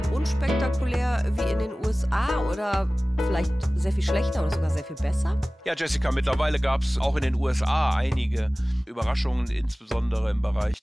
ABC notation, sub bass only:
X:1
M:4/4
L:1/16
Q:"Swing 16ths" 1/4=67
K:C#m
V:1 name="Sub bass" clef=bass
C,,4 C,,2 B,,, z B,,,2 A,,, z B,,,4 | C,,3 C,, E,, z C,,2 z2 B,,,2 B,,,4 | C,,4 C,,2 B,,, z B,,,2 A,,, z B,,,4 |]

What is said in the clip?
unspektakulär wie in den USA oder vielleicht sehr viel schlechter oder sogar sehr viel besser? Ja, Jessica, mittlerweile gab es auch in den USA einige Überraschungen, insbesondere im Bereich